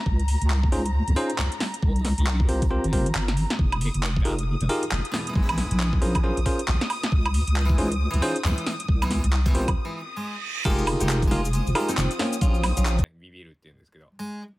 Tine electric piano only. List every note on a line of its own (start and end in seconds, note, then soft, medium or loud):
0.72 0.81 C#4 medium
0.72 0.81 D#4 medium
0.72 0.81 F4 medium
0.72 0.81 G#4 medium
0.72 0.81 C5 medium
1.16 1.30 C#4 medium
1.16 1.30 D#4 medium
1.16 1.30 F4 medium
1.16 1.30 G#4 medium
1.16 1.30 C5 loud
2.49 2.63 C4 medium
2.49 2.63 F4 medium
2.49 2.63 G4 medium
2.49 2.63 A#4 medium
2.49 2.63 C5 medium
2.71 2.85 C4 medium
2.71 2.85 F4 medium
2.71 2.85 G4 medium
2.71 2.85 A#4 medium
2.71 2.85 C5 medium
2.93 3.07 C4 medium
2.93 3.07 F4 medium
2.93 3.07 G4 medium
2.93 3.07 A#4 medium
2.93 3.07 C5 medium
4.25 4.34 D#4 medium
4.25 4.34 F4 medium
4.25 4.34 G4 medium
4.25 4.34 G#4 medium
4.25 4.34 A#4 medium
4.69 4.83 D#4 medium
4.69 4.83 F4 medium
4.69 4.83 G4 medium
4.69 4.83 G#4 medium
4.69 4.83 A#4 loud
6.02 6.16 C#4 medium
6.02 6.16 F4 medium
6.02 6.16 G#4 medium
6.02 6.16 A#4 medium
6.02 6.16 C5 medium
6.24 6.38 C#4 medium
6.24 6.38 F4 medium
6.24 6.38 G#4 medium
6.24 6.38 A#4 medium
6.24 6.38 C5 medium
6.46 6.60 C#4 medium
6.46 6.60 F4 medium
6.46 6.60 G#4 medium
6.46 6.60 A#4 medium
6.46 6.60 C5 medium
7.78 7.87 C#4 medium
7.78 7.87 D#4 medium
7.78 7.87 F4 medium
7.78 7.87 G#4 medium
7.78 7.87 C5 medium
8.22 8.36 C#4 medium
8.22 8.36 D#4 medium
8.22 8.36 F4 medium
8.22 8.36 G#4 medium
8.22 8.36 C5 loud
9.55 9.69 C4 medium
9.55 9.69 F4 medium
9.55 9.69 G4 medium
9.55 9.69 A#4 medium
9.55 9.69 C5 medium
10.65 11.28 D#4 loud
10.65 11.28 F4 medium
10.65 11.28 G4 medium
10.65 11.28 G#4 medium
10.65 11.28 A#4 loud
11.31 11.40 D#4 medium
11.31 11.40 F4 medium
11.31 11.40 G4 medium
11.31 11.40 G#4 medium
11.31 11.40 A#4 medium
11.75 11.89 D#4 medium
11.75 11.89 F4 medium
11.75 11.89 G4 medium
11.75 11.89 G#4 medium
11.75 11.89 A#4 loud